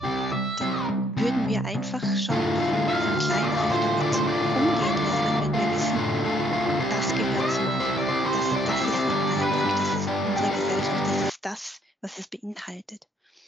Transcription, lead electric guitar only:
X:1
M:4/4
L:1/16
Q:1/4=106
K:Ddor
V:1 name="Lead electric guitar"
d2 e4 z8 z2 | z4 f4 d2 c2 d c d2- | d2 d4 z8 z2 | z4 e4 d2 c2 d e d2- |
d2 B4 z8 z2 |]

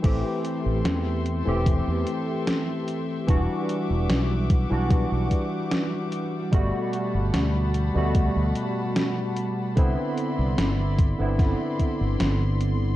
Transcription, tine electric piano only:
X:1
M:4/4
L:1/16
Q:1/4=74
K:Ador
V:1 name="Tine electric piano"
[E,A,CG]6- [E,A,CG] [E,A,CG]8- [E,A,CG] | [E,G,DF]6- [E,G,DF] [E,G,DF]8- [E,G,DF] | [B,,G,A,F]6- [B,,G,A,F] [B,,G,A,F]8- [B,,G,A,F] | [D,B,CE]6- [D,B,CE] [D,B,CE]8- [D,B,CE] |]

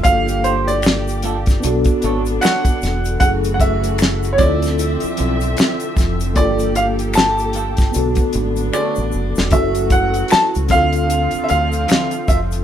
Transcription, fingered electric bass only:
X:1
M:4/4
L:1/16
Q:"Swing 16ths" 1/4=76
K:Dlyd
V:1 name="Fingered electric bass" clef=bass
=G,,,8 B,,, z ^G,,,2 z2 E,,,2 | F,,,6 D,,3 z B,,,2 z2 =F,,,2 | =G,,,8 B,,, z ^G,,,2 z A,,, F,,, E,,, | F,,,4 z C,, D,,3 z D,,2 z2 =F,,,2 |]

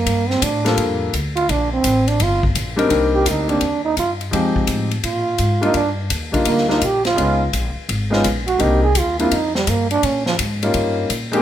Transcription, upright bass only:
X:1
M:4/4
L:1/8
Q:"Swing" 1/4=168
K:Gm
V:1 name="Upright bass" clef=bass
G,,2 A,,2 F,,2 D,,2 | B,,,2 A,,,2 G,,,2 B,,,2 | [K:Cm] C,,2 D,,2 E,,2 G,,2 | F,, z =A,,2 B,,2 _A,,2 |
G,,2 E,,2 D,,2 B,,,2 | _D,,2 B,,, z A,,,2 B,,,2 | C,,2 E,,2 F,,2 G,,2 | B,,2 A,,2 G,,2 B,,2 |]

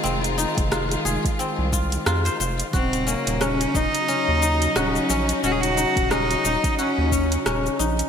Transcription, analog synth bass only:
X:1
M:4/4
L:1/16
Q:"Swing 16ths" 1/4=89
K:Ebdor
V:1 name="Analog synth bass" clef=bass
F,,,2 z F,,,2 z F,,, z2 C,,2 z F,, z F,,, z | E,,,2 z E,,,2 z E,,, z2 E,,2 z E,,, z B,,, z | E,,,2 z E,,,2 z E,,, z2 E,,2 z E,,, z B,,, z |]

